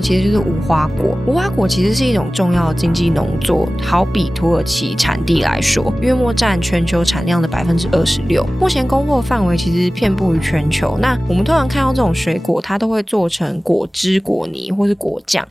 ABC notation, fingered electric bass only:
X:1
M:4/4
L:1/8
Q:"Swing 16ths" 1/4=96
K:Bm
V:1 name="Fingered electric bass" clef=bass
B,,, F,,,2 B,,,4 z | B,,, F,,,2 B,,,4 z | B,,, F,,,2 B,,,4 z | B,,, F,,,2 B,,,4 z |
B,,, F,,,2 B,,,4 z |]